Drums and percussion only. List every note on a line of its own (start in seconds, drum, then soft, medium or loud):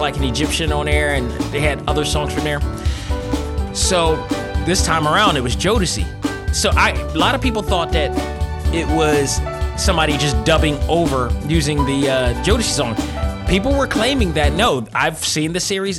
0.18 kick medium
0.18 closed hi-hat medium
0.18 tambourine medium
0.43 snare loud
0.43 clap medium
0.43 closed hi-hat medium
0.43 tambourine medium
0.67 kick medium
0.67 closed hi-hat medium
0.67 tambourine soft
0.92 kick loud
0.92 closed hi-hat medium
0.92 tambourine medium
1.16 kick medium
1.16 closed hi-hat medium
1.16 tambourine medium
1.28 snare soft
1.40 snare loud
1.40 clap medium
1.40 closed hi-hat medium
1.40 tambourine medium
1.64 kick medium
1.64 closed hi-hat medium
1.64 tambourine soft
1.89 kick medium
1.89 closed hi-hat medium
1.89 tambourine soft
2.12 kick medium
2.12 closed hi-hat medium
2.12 tambourine medium
2.37 snare loud
2.37 clap medium
2.37 closed hi-hat medium
2.37 tambourine medium
2.61 kick medium
2.61 closed hi-hat medium
2.61 tambourine medium
2.85 kick loud
2.85 crash loud
2.85 tambourine medium
2.97 snare soft
3.09 kick medium
3.09 closed hi-hat medium
3.09 tambourine medium
3.21 snare soft
3.32 snare loud
3.32 clap medium
3.32 closed hi-hat medium
3.32 tambourine loud
3.58 kick medium
3.58 closed hi-hat medium
3.82 kick medium
3.82 closed hi-hat medium
3.82 tambourine soft
4.06 kick medium
4.06 closed hi-hat medium
4.06 tambourine medium
4.30 snare loud
4.30 clap medium
4.30 closed hi-hat medium
4.30 tambourine medium
4.54 kick medium
4.54 closed hi-hat medium
4.54 tambourine soft
4.79 kick loud
4.79 closed hi-hat medium
4.79 tambourine medium
4.91 snare soft
5.03 closed hi-hat medium
5.03 tambourine medium
5.15 snare soft
5.26 snare loud
5.26 clap medium
5.26 closed hi-hat medium
5.26 tambourine medium
5.51 kick medium
5.51 closed hi-hat medium
5.51 tambourine soft
5.75 kick loud
5.75 closed hi-hat medium
5.75 tambourine soft
5.99 kick medium
5.99 closed hi-hat medium
5.99 tambourine medium
6.23 snare loud
6.23 clap medium
6.23 closed hi-hat medium
6.23 tambourine medium
6.47 kick medium
6.47 closed hi-hat medium
6.47 tambourine soft
6.72 kick loud
6.72 closed hi-hat loud
6.72 tambourine medium
6.96 kick medium
6.96 closed hi-hat medium
6.96 tambourine medium
7.08 snare soft
7.19 snare loud
7.19 clap medium
7.19 closed hi-hat medium
7.19 tambourine medium
7.44 kick medium
7.44 closed hi-hat medium
7.68 kick medium
7.68 closed hi-hat medium
7.68 tambourine soft
7.92 kick medium
7.92 closed hi-hat medium
7.92 tambourine medium
8.17 snare loud
8.17 clap medium
8.17 closed hi-hat medium
8.17 tambourine medium
8.41 kick medium
8.41 closed hi-hat medium
8.41 tambourine medium
8.65 kick loud
8.65 closed hi-hat medium
8.65 tambourine medium
8.89 kick medium
8.89 closed hi-hat medium
8.89 tambourine medium
9.13 snare loud
9.13 clap medium
9.13 closed hi-hat loud
9.13 tambourine loud
9.37 kick medium
9.37 closed hi-hat medium
9.61 kick loud
9.61 closed hi-hat medium
9.61 tambourine soft
9.85 kick medium
9.85 closed hi-hat medium
9.85 tambourine medium
10.10 snare loud
10.10 clap medium
10.10 closed hi-hat medium
10.10 tambourine medium
10.34 kick medium
10.34 closed hi-hat medium
10.34 tambourine medium
10.58 kick loud
10.58 closed hi-hat loud
10.58 tambourine medium
10.70 snare soft
10.81 kick loud
10.81 closed hi-hat medium
10.81 tambourine medium
10.94 snare soft
11.06 snare loud
11.06 clap medium
11.06 closed hi-hat medium
11.06 tambourine medium
11.30 kick medium
11.30 closed hi-hat medium
11.54 kick medium
11.54 closed hi-hat medium
11.54 tambourine soft
11.78 kick medium
11.78 closed hi-hat medium
11.78 tambourine medium
12.03 snare loud
12.03 clap medium
12.03 closed hi-hat medium
12.03 tambourine medium
12.26 kick loud
12.26 closed hi-hat medium
12.26 tambourine medium
12.50 kick loud
12.50 closed hi-hat loud
12.50 tambourine medium
12.62 snare soft
12.74 closed hi-hat medium
12.74 tambourine medium
12.97 snare loud
12.97 clap medium
12.97 closed hi-hat medium
12.97 tambourine medium
13.23 kick loud
13.23 closed hi-hat medium
13.47 kick loud
13.47 closed hi-hat medium
13.47 tambourine soft
13.71 kick medium
13.71 closed hi-hat medium
13.71 tambourine medium
13.95 snare loud
13.95 clap medium
13.95 closed hi-hat medium
13.95 tambourine medium
14.19 kick loud
14.19 closed hi-hat medium
14.19 tambourine medium
14.44 kick loud
14.44 closed hi-hat medium
14.44 tambourine medium
14.55 snare soft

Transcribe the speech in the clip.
Like an Egyptian" on there, and they had other songs from there. So this time around, it was Jodeci. So I a lot of people thought that it was somebody just dubbing over using the uh, Jodeci song people were claiming that no, I've seen the series.